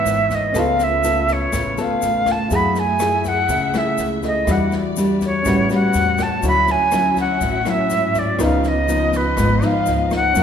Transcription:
Already playing: G#2 E3 B3 E4 B4 C#5 E5 E6
0.05 G#1, snare, shaker
0.30 kick, snare, shaker
0.34 D#5
0.52 C#2 C#3 A3 B3 C#4 F4 A4 B4, kick, cross-stick, snare, shaker
0.56 F4 A4 B4 F5
0.79 snare, shaker
0.83 E5
1.04 B3 F4 A4, snare, shaker
1.28 kick, snare, shaker
1.32 C#5
1.52 A1 C#3, kick, cross-stick, snare, shaker
1.77 B3 F4 A4, snare, shaker
1.81 F5
2.02 A1, snare, shaker
2.26 kick, cross-stick, snare, shaker
2.31 A5
2.48 F#2 F#3 A3 E4 G#4 E5, kick, snare, shaker
2.54 F#5 B5
2.75 G#5, snare, shaker
2.99 A3 E4 G#4, cross-stick, snare, shaker
3.24 F#5, kick, snare, shaker
3.49 C#2 C#3, kick, snare, shaker
3.74 A3 E4 G#4 E5, cross-stick, snare, shaker
3.98 C#2, snare, shaker
4.22 E4 G#4 A4 D#5, kick, snare, shaker
4.45 E2 E3 G3 D4 E4 F#4 D5, kick, cross-stick, snare, shaker
4.50 D5 F#5
4.72 snare, shaker
4.96 G3 D4 F#4, snare, shaker
5.21 kick, snare, shaker
5.25 C#5
5.43 A1 A2 G3 B3 C#4 C#5, kick, cross-stick, snare, shaker
5.47 F#4 B4 F#5
5.70 G3 C#4 F#4, snare, shaker
5.74 F#5
5.94 E2, snare, shaker
6.18 kick, cross-stick, snare, shaker
6.22 A5
6.43 D2 D3 F#3 C#4 E4 F#4 C#5 E5, kick, snare, shaker
6.47 E5 B5
6.67 G#5, snare, shaker
6.92 F#3 C#4 E4, cross-stick, snare, shaker
7.16 F#5, kick, snare, shaker
7.41 A1 A2, kick, snare, shaker
7.66 F#3 C#4 E4 E5, cross-stick, snare, shaker
7.90 G#2, snare, shaker
8.14 D5, kick, snare, shaker
8.37 C#2 C#3 F3 B3 C#4 D#4 F4 B4 D#5, kick, cross-stick, snare, shaker
8.43 D#5 F5
8.64 D#5, snare, shaker
8.88 F3 B3 D#4, snare, shaker
9.12 B4, kick, snare, shaker
9.37 G#1 G#2, kick, cross-stick, snare, shaker
9.62 F3 B3 D#4 F5, snare, shaker
9.86 C#2, snare, shaker
10.11 kick, cross-stick, snare, shaker
10.15 F#5
10.33 F#2 F#3 A#3 C#4 F4 F5, kick, snare, shaker
10.37 A#4 F5

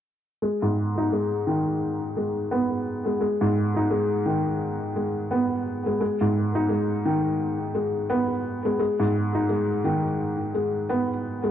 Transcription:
0.42 G#3
0.62 G#2
0.98 D#4
1.12 G#3
1.47 D#3
2.17 G#3
2.51 B3
3.06 G#3
3.21 G#3
3.41 G#2
3.76 D#4
3.91 G#3
4.26 D#3
4.96 G#3
5.31 B3
5.86 G#3
6.01 G#3
6.21 G#2
6.55 D#4
6.69 G#3
7.05 D#3
7.75 G#3
8.10 B3
8.65 G#3
8.79 G#3
9.00 G#2
9.35 D#4
9.49 G#3
9.84 D#3
10.54 G#3
10.89 B3
11.44 G#3

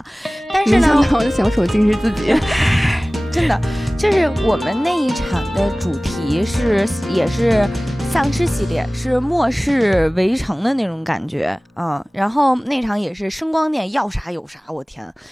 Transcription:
0.25 D#4
0.50 G4
0.72 G#1 G#2 C4 D#4 G#4, kick, closed hi-hat
0.84 closed hi-hat
0.96 C5, closed hi-hat
1.09 closed hi-hat
1.20 C4 D#4 A#4 C5, snare, closed hi-hat
1.45 G#1 A#4, kick, closed hi-hat
1.57 closed hi-hat
1.68 C4 D#4 G#4, kick, closed hi-hat
1.81 closed hi-hat
1.93 G#1 G#4, closed hi-hat
2.05 closed hi-hat
2.17 C4 D#4 G#4, snare, closed hi-hat
2.41 D#2 D#3 A#3 D#4 G4, kick, closed hi-hat
2.55 closed hi-hat
2.65 D#2, closed hi-hat
2.78 closed hi-hat
2.90 closed hi-hat
3.02 D#2, closed hi-hat
3.14 A#3 D#4 A#4, snare, closed hi-hat
3.39 A#1, kick, closed hi-hat
3.51 closed hi-hat
3.63 A#3 D#4 G4, kick, closed hi-hat
3.75 closed hi-hat
3.87 D#2, kick, closed hi-hat
3.99 closed hi-hat
4.12 A#3 D#4 G4, snare, closed hi-hat
4.36 F2 A#3 C4 F4 G4, kick, closed hi-hat
4.49 closed hi-hat
4.60 A4, closed hi-hat
4.72 closed hi-hat
4.85 C5, closed hi-hat
4.97 closed hi-hat
5.09 A#3 C4 D4 A#4, snare, closed hi-hat
5.33 F2 A4, kick, closed hi-hat
5.45 closed hi-hat
5.57 A#3 C4 D4 A#4, kick, closed hi-hat
5.70 closed hi-hat
5.81 F2, closed hi-hat
5.93 closed hi-hat
6.06 A#3 C4 F4, snare, closed hi-hat
6.13 G4
6.30 D#2, closed hi-hat
6.43 closed hi-hat
6.54 F2 A#3 C4 D4, kick, snare, closed hi-hat
6.66 snare
6.78 snare, closed hi-hat
6.90 F2, snare, closed hi-hat
7.02 A#3 C4 F4, snare, closed hi-hat
7.15 snare, closed hi-hat
7.27 C2, snare, closed hi-hat
7.39 snare, closed hi-hat
7.51 A#3 C4 F4, kick, snare, closed hi-hat
7.63 snare, closed hi-hat
7.74 C2, snare, closed hi-hat
7.87 snare, closed hi-hat
7.99 A#3 C4 G4, snare, closed hi-hat
8.11 snare, closed hi-hat
8.23 A1, snare, closed hi-hat
8.36 snare, closed hi-hat
8.46 A#1 A#3 C4 D4, kick, crash
9.69 snare
9.81 snare
9.93 kick

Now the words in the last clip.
但是呢，小丑竟是自己，真的就是我们那一场的主题是也是丧尸系列，是末世围城的那种感觉啊。然后那场也是声光电要啥有啥，我天，